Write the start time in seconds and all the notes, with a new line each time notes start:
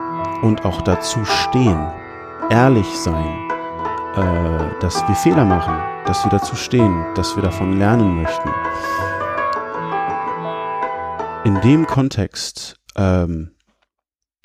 Already playing: E2 B2 E3 E4 F#4 A4
0.07 E3
0.19 tabla tin, tabla ge
0.55 tabla na
0.68 E3
0.74 tabla ke
0.92 A4, tabla na
1.27 E2 G4, tabla na
1.60 G4
1.66 F#4, tabla tin, tabla ge
1.89 B2
2.40 E4, tabla te
2.50 E3
2.58 tabla te
2.76 tabla ke
2.95 tabla te
3.08 E3
3.13 tabla tin
3.49 B4, tabla na
3.70 E2
3.79 B4
3.85 A4, tabla tin
4.21 B4, tabla na
4.31 B2
4.59 A4, tabla te
4.79 tabla te
4.92 E3 G4
4.98 tabla ke
5.16 tabla te
5.32 A4, tabla na, tabla ge
5.50 G4
5.55 E3
5.68 F#4, tabla te
6.05 G4, tabla te
6.14 E2
6.23 F#4, tabla te
6.42 F#4, tabla ke
6.61 tabla te
6.73 B2
6.79 E4, tabla tin, tabla ge
7.33 E3
7.52 tabla tin, tabla ge
7.89 tabla na
7.93 E3
8.07 tabla ke
8.25 B4, tabla na
8.47 C#5
8.53 E2
8.62 B4, tabla na
8.83 C#5
8.98 B4, tabla tin, tabla ge
9.13 B2
9.20 D5
9.35 C#5, tabla na
9.56 A4
9.72 E3 B4, tabla te
9.90 G4, tabla te
10.08 A4, tabla ke
10.26 B4, tabla te
10.35 E3
10.45 tabla tin
10.81 B4, tabla na
10.94 E2
11.18 A4, tabla tin
11.55 B2 B4, tabla na
11.91 tabla na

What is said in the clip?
und auch dazu stehen, ehrlich sein, äh, dass wir Fehler machen, dass wir dazu stehen, dass wir davon lernen möchten. In dem Kontext ähm,